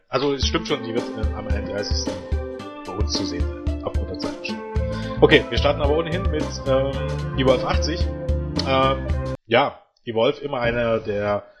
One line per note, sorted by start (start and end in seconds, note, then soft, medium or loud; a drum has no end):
0.42 3.93 A3 medium
0.42 kick medium
0.42 closed hi-hat medium
0.68 1.23 C4 medium
0.68 closed hi-hat medium
0.96 1.77 G4 medium
0.96 snare loud
0.96 closed hi-hat medium
1.23 2.05 C4 soft
1.23 kick medium
1.23 closed hi-hat medium
1.50 2.65 B4 medium
1.50 kick medium
1.50 closed hi-hat medium
1.78 2.31 G4 soft
1.78 closed hi-hat medium
1.91 kick medium
2.06 2.59 C4 soft
2.06 snare medium
2.06 closed hi-hat medium
2.32 2.65 G4 soft
2.32 kick medium
2.32 closed hi-hat medium
2.59 4.54 D4 medium
2.59 closed hi-hat medium
2.85 3.40 F4 medium
2.85 closed hi-hat medium
3.01 kick medium
3.13 3.94 C5 medium
3.13 snare loud
3.13 closed hi-hat medium
3.40 4.20 F4 medium
3.40 kick medium
3.40 closed hi-hat medium
3.67 5.30 E5 medium
3.67 kick medium
3.67 closed hi-hat medium
3.94 5.33 C5 medium
3.94 kick medium
3.94 closed hi-hat medium
4.21 4.54 F4 soft
4.21 snare medium
4.21 closed hi-hat medium
4.48 4.75 A3 medium
4.48 closed hi-hat medium
4.75 5.09 A1 medium
4.75 7.21 A3 medium
4.75 5.35 C5 medium
4.75 kick loud
4.75 closed hi-hat medium
4.91 snare soft
5.02 5.57 C4 medium
5.02 closed hi-hat medium
5.17 5.38 B1 medium
5.30 6.39 B4 medium
5.30 5.86 E5 loud
5.30 snare loud
5.30 closed hi-hat medium
5.57 5.90 A1 medium
5.57 6.11 C4 medium
5.57 kick medium
5.57 closed hi-hat medium
5.84 6.65 G4 medium
5.84 6.42 D5 medium
5.84 kick medium
5.84 closed hi-hat medium
6.12 6.33 A1 medium
6.12 8.01 C4 medium
6.12 closed hi-hat medium
6.25 kick medium
6.39 6.61 C2 medium
6.39 6.94 C5 loud
6.39 snare loud
6.39 closed hi-hat medium
6.66 6.88 B1 medium
6.66 6.99 G4 medium
6.66 closed hi-hat medium
6.93 7.26 D2 medium
6.93 8.82 D3 medium
6.93 8.80 C5 medium
6.93 closed hi-hat medium
7.08 snare soft
7.18 7.74 F3 medium
7.18 closed hi-hat medium
7.34 7.56 C2 medium
7.47 8.55 E4 medium
7.47 snare loud
7.47 closed hi-hat medium
7.74 8.07 D2 medium
7.74 8.27 F3 medium
7.74 kick medium
7.74 closed hi-hat medium
8.01 9.35 C4 medium
8.01 kick medium
8.01 closed hi-hat medium
8.28 8.50 D2 medium
8.28 8.88 F3 medium
8.28 kick medium
8.28 closed hi-hat medium
8.55 8.77 F2 medium
8.55 9.35 E4 medium
8.55 snare medium
8.55 closed hi-hat medium
8.82 9.35 C2 medium
8.82 9.07 C3 medium
8.82 closed hi-hat medium
9.05 9.35 C3 medium
9.05 9.14 D5 medium
9.10 9.35 C5 medium
9.10 kick loud
9.10 closed hi-hat medium
9.25 snare soft